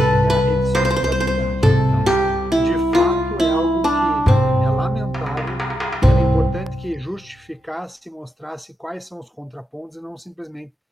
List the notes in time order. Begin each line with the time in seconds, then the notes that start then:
Already playing: C2 C3 A4 B4
0.30 B4, darbuka ka
0.75 C5, darbuka tek
0.85 C5
0.90 C5
0.96 C5
1.04 C5
1.12 C5
1.20 C5, darbuka ka
1.27 C5
1.63 C3 A4, darbuka dum
2.06 G4, darbuka tek
2.50 E4, darbuka ka
2.93 F4, darbuka tek
3.40 E4
3.84 D4
4.26 C3 C4, darbuka dum
5.14 darbuka tek
5.26 darbuka ka
5.37 darbuka tek
5.47 darbuka ka
5.60 darbuka tek
5.70 darbuka ka
5.80 darbuka tek
5.92 darbuka ka
6.02 C2 C4, darbuka dum